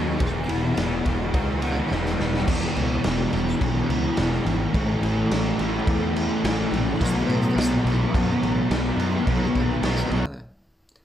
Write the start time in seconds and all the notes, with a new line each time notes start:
Already playing: D#2 F#3 B3 D#4 G#4
0.20 E1 E2, kick, ride
0.49 E1 E3, ride
0.77 E1 B3, snare, ride
1.05 E1 G#3, kick, ride
1.33 C#2 F#4, kick, ride
1.61 B3, ride
1.91 E1 E3, snare
2.05 snare
2.20 E1 B3, snare
2.34 snare
2.48 E1 E2 B2 E3, kick, crash
2.76 C#2, crash
3.04 E1 E2 B2 E3, snare, crash
3.33 E1 B2 E3, crash
3.61 B1, kick, crash
3.89 C#2, crash
4.17 E1 E2 B2 E3, snare, crash
4.33 snare
4.45 G#1 B2 E3, crash
4.73 A1 A2 E3 A3, kick, crash
5.03 A1, crash
5.31 A1 A2 E3 A3, snare, crash
5.59 A1 E3 A3, crash
5.87 E2, kick, crash
6.16 crash
6.44 A1 A2 E3 A3, snare, crash
6.72 A#1 E3 A3, crash
7.01 B1 B2 F#3 B3, kick, crash
7.28 A2, crash
7.56 B1 B2 F#3 B3, snare, crash
7.84 B1 F#3 B3, crash
8.14 F#2, kick, crash
8.42 A1, crash
8.70 B1 B2 F#3 B3, snare, crash
8.97 F#2 F#3 B3, crash
9.26 B1 B2 F#3 B3, kick, crash
9.55 B1, kick, crash
9.82 B1 B2 F#3 B3, snare, crash
10.10 B1 F#3 B3, crash